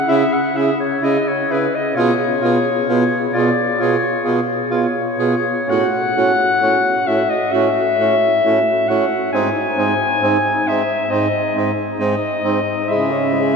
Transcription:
Already playing: clarinet F#5
0.08 baritone saxophone C#3, tenor saxophone E4, alto saxophone G#4, clarinet E5
0.33 clarinet F#5
0.54 baritone saxophone C#3, tenor saxophone E4, alto saxophone G#4, clarinet E5
0.80 clarinet C#5
1.02 baritone saxophone C#3, tenor saxophone E4, alto saxophone G#4, clarinet D#5
1.28 clarinet C#5
1.50 baritone saxophone C#3, tenor saxophone E4, alto saxophone G#4, clarinet B4
1.75 clarinet D#5
1.96 baritone saxophone B2, tenor saxophone F4, alto saxophone G#4, clarinet C#5
2.41 baritone saxophone B2, tenor saxophone F4, alto saxophone G#4
2.88 baritone saxophone B2, tenor saxophone F4, alto saxophone G#4
3.33 baritone saxophone B2, tenor saxophone F4, clarinet D5
3.37 alto saxophone G#4
3.79 baritone saxophone B2, tenor saxophone F4, alto saxophone G#4, clarinet C#5
4.24 baritone saxophone B2, tenor saxophone F4, alto saxophone G#4
4.70 baritone saxophone B2, tenor saxophone F4, alto saxophone G#4, clarinet C#5
5.19 baritone saxophone B2, tenor saxophone F4, alto saxophone G#4
5.68 baritone saxophone A2, tenor saxophone C#4, alto saxophone F#4, clarinet F#5
6.15 baritone saxophone A2, tenor saxophone C#4, alto saxophone F#4
6.61 baritone saxophone A2, tenor saxophone C#4, alto saxophone F#4
7.07 baritone saxophone A2, tenor saxophone C#4, alto saxophone F#4, clarinet E5
7.29 clarinet D#5
7.52 baritone saxophone A2, tenor saxophone C#4, alto saxophone F#4, clarinet E5
7.99 baritone saxophone A2, tenor saxophone C#4, alto saxophone F#4
8.44 baritone saxophone A2, tenor saxophone C#4, alto saxophone F#4
8.88 baritone saxophone A2, tenor saxophone C#4, alto saxophone F#4, clarinet F#5
9.32 baritone saxophone G#2, tenor saxophone C4, alto saxophone D#4, clarinet G#5
9.77 baritone saxophone G#2, tenor saxophone C4, alto saxophone D#4
10.21 baritone saxophone G#2, tenor saxophone C4, alto saxophone D#4
10.66 baritone saxophone G#2, tenor saxophone C4, alto saxophone D#4, clarinet E5
11.10 baritone saxophone G#2, tenor saxophone C4, alto saxophone D#4, clarinet D#5
11.55 baritone saxophone G#2, tenor saxophone C4, alto saxophone D#4
11.99 baritone saxophone G#2, tenor saxophone C4, alto saxophone D#4, clarinet D#5
12.44 baritone saxophone G#2, tenor saxophone C4, alto saxophone D#4
12.88 baritone saxophone C#3, tenor saxophone G#3, alto saxophone E4, clarinet E5
13.11 tenor saxophone C#4, alto saxophone G#4
13.33 tenor saxophone G#3, alto saxophone E4

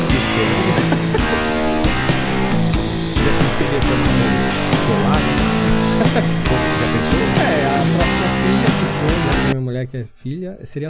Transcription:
0.09 fingered electric bass A1, overdriven electric guitar A2 E3 A3, kick, crash
0.52 open hi-hat
0.74 fingered electric bass A1, overdriven electric guitar A2 E3, snare, open hi-hat
1.18 fingered electric bass D#2, overdriven electric guitar D#3 A#3 D#4, kick, open hi-hat
1.42 open hi-hat
1.84 fingered electric bass C2, overdriven electric guitar C3 G3 C4, kick, open hi-hat
2.08 snare, open hi-hat
2.50 fingered electric bass A1, overdriven electric guitar A2 E3, open hi-hat
2.73 fingered electric bass A1, overdriven electric guitar A2 E3, kick, open hi-hat
3.16 fingered electric bass A1, overdriven electric guitar A2 E3 A3, kick, open hi-hat
3.39 snare, open hi-hat
3.82 fingered electric bass D2, overdriven electric guitar D3 A3 D4, kick, open hi-hat
4.05 fingered electric bass C2, overdriven electric guitar C3 G3 C4, kick, open hi-hat
4.48 fingered electric bass G1, overdriven electric guitar G2 D3 G3, open hi-hat
4.71 snare, open hi-hat
5.14 fingered electric bass D2, overdriven electric guitar D3 A3 D4, kick, snare, open hi-hat
5.38 fingered electric bass A1, overdriven electric guitar A2 E3 A3, kick, open hi-hat
5.80 open hi-hat
6.04 fingered electric bass A1, overdriven electric guitar A2 E3, snare, open hi-hat
6.45 fingered electric bass D#2, overdriven electric guitar D#3 A#3 D#4, kick, open hi-hat
6.70 open hi-hat
7.11 fingered electric bass C2, overdriven electric guitar C3 G3 C4, kick, open hi-hat
7.35 snare, open hi-hat
7.77 fingered electric bass A1, overdriven electric guitar A2 E3, snare, open hi-hat
8.00 fingered electric bass C2, overdriven electric guitar C3 G3 C4, kick, open hi-hat
8.43 open hi-hat
8.66 fingered electric bass G1, overdriven electric guitar G2 D3 G3, snare, open hi-hat
9.08 fingered electric bass A1, overdriven electric guitar A2 E3 A3, kick, open hi-hat
9.32 fingered electric bass C2, overdriven electric guitar C3 G3 C4, kick, open hi-hat

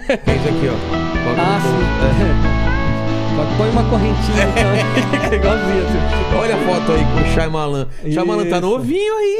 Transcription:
0.26 steel-string acoustic guitar E2 B2 E3 G3 B3 E4, upright bass E2
0.30 overdriven electric guitar G4
0.49 steel-string acoustic guitar E3 G3 B3 E4
0.70 steel-string acoustic guitar E2 B2 E3 G3 B3 E4
0.91 steel-string acoustic guitar E3 G3 B3 E4, overdriven electric guitar G4, clean electric guitar E5
0.95 overdriven electric guitar E2 B2
1.13 steel-string acoustic guitar E3 G3 B3 E4, upright bass E3, clean electric guitar D5
1.35 steel-string acoustic guitar E3 G3 B3 E4, clean electric guitar C#5
1.56 steel-string acoustic guitar E2 B2 E3 G3 B3 E4, clean electric guitar B4
1.61 overdriven electric guitar G4
1.77 upright bass A1, overdriven electric guitar A2 E3 A3, steel-string acoustic guitar B3 C#4 E4, clean electric guitar B4
1.82 overdriven electric guitar A4
1.99 upright bass A1, steel-string acoustic guitar A2 E3 B3 C#4 E4
2.21 steel-string acoustic guitar B3 C#4 E4, clean electric guitar A4
2.41 steel-string acoustic guitar A2 E3 B3 C#4 E4, overdriven electric guitar A3, clean electric guitar C#5
2.46 overdriven electric guitar A4
2.63 steel-string acoustic guitar B3 C#4 E4
2.67 clean electric guitar C#5
2.85 upright bass A2, steel-string acoustic guitar E3 B3 C#4 E4
3.07 overdriven electric guitar E3 A3 A4, steel-string acoustic guitar B3 C#4 E4
3.11 overdriven electric guitar A2
3.26 steel-string acoustic guitar A2 E3 B3 C#4 E4, clean electric guitar B4
3.49 upright bass B1, steel-string acoustic guitar A3 D4 G4, overdriven electric guitar B3
3.53 overdriven electric guitar B4
3.71 upright bass B1, steel-string acoustic guitar B2 G3 A3 D4 G4, tonewheel organ B3 D4 G4 A4
3.93 steel-string acoustic guitar A3 D4 G4
4.13 steel-string acoustic guitar B2 G3 A3, overdriven electric guitar B3 B4
4.17 steel-string acoustic guitar D4 G4
4.37 steel-string acoustic guitar A3 D4 G4, clean electric guitar E5
4.57 upright bass B2, steel-string acoustic guitar G3 A3 D4 G4, clean electric guitar D5
4.79 steel-string acoustic guitar A3 D4 G4, overdriven electric guitar B3 B4, clean electric guitar C#5
5.01 steel-string acoustic guitar B2 G3 A3 D4 G4
5.13 clean electric guitar D5
5.23 upright bass C#2, steel-string acoustic guitar A3 D4 G4
5.44 upright bass D2, steel-string acoustic guitar D3 A3 D4 F#4, tonewheel organ A3 D4 F#4 A4, overdriven electric guitar A4, clean electric guitar F#5
5.65 steel-string acoustic guitar A3 D4 F#4
5.87 steel-string acoustic guitar D3 A3 D4 F#4
6.08 steel-string acoustic guitar D4 F#4, overdriven electric guitar A4
6.12 overdriven electric guitar D3, steel-string acoustic guitar A3, pedal steel guitar B4
6.29 steel-string acoustic guitar D3 A3 D4 F#4, upright bass D3, pedal steel guitar D5
6.52 steel-string acoustic guitar A3 D4 F#4, pedal steel guitar D5
6.72 steel-string acoustic guitar D3 A3 D4 F#4
6.77 overdriven electric guitar A4
6.94 upright bass B1, steel-string acoustic guitar A3 D4 F#4
7.15 upright bass E1, steel-string acoustic guitar E2 B2 E3 G3 B3 G4, tonewheel organ B3 E4 G4 B4, clean electric guitar E5, pedal steel guitar E5

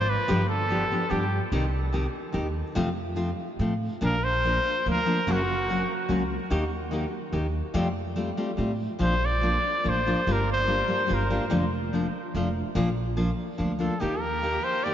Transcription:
Already playing: upright bass G#1, trumpet C5
0.10 trumpet B4
0.28 upright bass G1, nylon-string guitar G2 D3 F3 B3 D4 G4
0.49 trumpet A4
0.69 nylon-string guitar F3 B3 D4 G4
0.91 nylon-string guitar F3 B3 D4 G4
1.10 upright bass G2, nylon-string guitar F3 B3 D4 G4, trumpet G4
1.52 upright bass C2, nylon-string guitar C3 D#3 C4 D#4 G4
1.93 nylon-string guitar D#3 C4 D#4 G4
2.32 upright bass D#2, nylon-string guitar D#3 C4 D#4 G4
2.75 nylon-string guitar F2 C3 F3 A3 C4 F4, upright bass F2
3.16 nylon-string guitar F3 A3 C4 F4
3.59 upright bass A2, nylon-string guitar F3 A3 C4 F4
4.01 upright bass A#1, nylon-string guitar A#2 F3 A#3 D4 F4, trumpet A#4
4.24 trumpet C5
4.43 nylon-string guitar F3 A#3 D4 F4
4.86 upright bass D2, nylon-string guitar F3 A#3 D4 F4
4.91 trumpet A#4
5.06 nylon-string guitar F3 A#3 D4 F4
5.27 upright bass F#1, nylon-string guitar F#2 C#3 F#3 A#3 C#4 F#4
5.32 trumpet F#4
5.69 nylon-string guitar F#3 A#3 C#4 F#4
6.09 upright bass C#2, nylon-string guitar F#3 A#3 C#4 F#4
6.50 upright bass D#2, nylon-string guitar D#3 A#3 D#4 G4
6.91 nylon-string guitar D#3 A#3 D#4 G4
7.32 upright bass D#2, nylon-string guitar D#3 A#3 D#4 G4
7.74 upright bass F2, nylon-string guitar F2 C3 G3 A3 C4 F4
8.16 nylon-string guitar G3 A3 C4 F4
8.37 nylon-string guitar G3 A3 C4 F4
8.57 upright bass A2, nylon-string guitar G3 A3 C4 F4
8.99 upright bass A#1, nylon-string guitar A#2 F3 A#3 D4 F4, trumpet C5
9.25 trumpet D5
9.41 nylon-string guitar F3 A#3 D4 F4
9.84 upright bass A1, nylon-string guitar F3 A#3 D4 F4
9.89 trumpet C5
10.06 nylon-string guitar F3 A#3 D4 F4
10.27 upright bass G1, nylon-string guitar G3 A#3 D4 F4
10.32 trumpet A#4
10.52 trumpet C5
10.67 nylon-string guitar G3 A#3 D4 F4
10.88 nylon-string guitar G3 A#3 D4 F4
11.07 upright bass G1, nylon-string guitar G3 A#3 D4 F4
11.14 trumpet A#4
11.30 nylon-string guitar G3 A#3 D4 F4
11.50 upright bass F1, nylon-string guitar F2 D3 F3 A#3 D4 F4
11.93 nylon-string guitar F3 A#3 D4 F4
12.35 upright bass F1, nylon-string guitar F3 A3 D4 F4
12.75 upright bass A#1, nylon-string guitar A#2 F3 A#3 D4 F4
13.17 nylon-string guitar F3 A#3 D4 F4
13.58 upright bass D2, nylon-string guitar F3 A#3 D4 F4
13.79 nylon-string guitar F3 A#3 D4 F4, trumpet A4
14.00 upright bass D#2, nylon-string guitar D#3 A#3 D#4 G4, violin section A#3 G4, trumpet G4
14.04 violin section D#4
14.20 trumpet A#4
14.43 nylon-string guitar D#3 A#3 D#4 G4
14.64 trumpet C5
14.84 nylon-string guitar D#3 A#3 D#4 G4, trumpet D5

